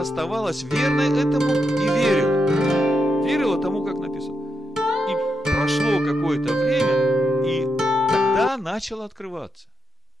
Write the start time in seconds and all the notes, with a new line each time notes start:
Already playing: C3 G4 A4 C5
0.71 D3
0.76 D5
1.14 C5
1.40 C5
1.49 C5
1.55 C5
1.63 C5
1.68 C5
1.77 C5
1.87 F4
2.02 G3 G4
2.47 D3 F3
2.53 G3 A3
2.61 C4 D4
2.68 F4 G4
4.76 A4
4.97 C5
5.45 D3 D5
5.80 D5
6.48 C5
6.80 C3 C5
7.79 A4
8.08 G3 A4
8.13 G4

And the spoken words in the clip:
оставалась верной этому и верила. Верила тому, как написано. И прошло какое-то время, и тогда начало открываться.